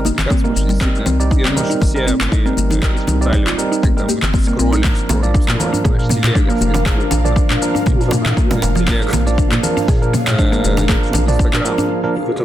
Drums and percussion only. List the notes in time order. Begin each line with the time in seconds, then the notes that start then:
0.05 high conga, shaker
0.18 clap, muted conga, low conga, shaker
0.30 kick, high conga, shaker
0.45 shaker
0.57 shaker
0.69 muted conga, shaker
0.81 kick, clap, shaker
0.95 shaker
1.06 muted conga, low conga, shaker
1.20 shaker
1.31 kick, shaker
1.45 clap, muted conga, high conga, shaker
1.56 low conga, shaker
1.71 shaker
1.82 kick, muted conga, high conga, shaker
1.96 shaker
2.08 shaker
2.21 clap, muted conga, shaker
2.32 kick, shaker
2.45 high conga, shaker
2.57 high conga, shaker
2.70 muted conga, low conga, shaker
2.82 kick, clap, shaker
2.97 shaker
3.07 muted conga, low conga, shaker
3.22 shaker
3.33 kick, shaker
3.46 clap, muted conga, high conga, shaker
3.59 shaker
3.73 shaker
3.83 kick, muted conga, high conga, shaker
3.98 shaker
4.08 high conga, shaker
4.22 clap, muted conga, low conga, shaker
4.34 kick, high conga, shaker
4.48 shaker
4.60 shaker
4.73 muted conga, shaker
4.84 kick, clap, djembe tone, shaker
4.98 shaker
5.09 djembe slap, muted conga, low conga, shaker
5.23 shaker
5.35 kick, shaker
5.48 clap, muted conga, high conga, shaker
5.60 low conga, shaker
5.74 djembe tone, shaker
5.85 kick, muted conga, high conga, shaker
5.99 shaker
6.09 mid tom, djembe tone, shaker
6.23 clap, muted conga, djembe slap, shaker
6.35 kick, shaker
6.50 high conga, shaker
6.61 high conga, shaker
6.74 djembe slap, muted conga, low conga, shaker
6.86 kick, clap, djembe tone, shaker
7.00 shaker
7.11 djembe slap, muted conga, low conga, shaker
7.25 mid tom, shaker
7.36 kick, shaker
7.50 clap, muted conga, high conga, shaker
7.62 shaker
7.75 djembe tone, shaker
7.86 kick, muted conga, high conga, shaker
8.01 shaker
8.11 mid tom, djembe slap, high conga, shaker
8.25 clap, muted conga, low conga, shaker
8.37 kick, high conga, shaker
8.51 mid tom, djembe slap, djembe tone, shaker
8.62 djembe slap, shaker
8.75 muted conga, shaker
8.87 kick, clap, djembe tone, shaker
9.02 shaker
9.13 djembe slap, muted conga, low conga, shaker
9.27 shaker
9.38 kick, shaker
9.51 clap, muted conga, high conga, shaker
9.63 low conga, shaker
9.77 djembe tone, shaker
9.88 kick, muted conga, high conga, shaker
10.03 shaker
10.14 mid tom, djembe tone, shaker
10.27 clap, djembe slap, muted conga, shaker
10.39 kick, shaker
10.53 high conga, shaker
10.64 high conga, shaker
10.77 djembe slap, muted conga, low conga, shaker
10.89 kick, clap, djembe tone, shaker
11.03 shaker
11.13 djembe slap, muted conga, low conga, shaker
11.28 mid tom, shaker
11.39 kick, shaker
11.53 clap, muted conga, high conga, shaker
11.65 shaker
11.78 djembe tone, shaker